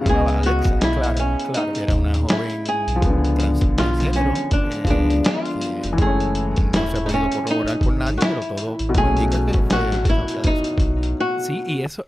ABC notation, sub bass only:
X:1
M:4/4
L:1/16
Q:"Swing 16ths" 1/4=81
K:C#m
V:1 name="Sub bass" clef=bass
C,,3 B,,,4 z3 D,,2 z3 B,,, | C,,3 B,,,4 z3 C,,2 z3 ^E,,, | F,,,3 E,,,4 z3 G,,,2 z3 A,,, | B,,,3 A,,,4 z3 B,,,2 z4 |]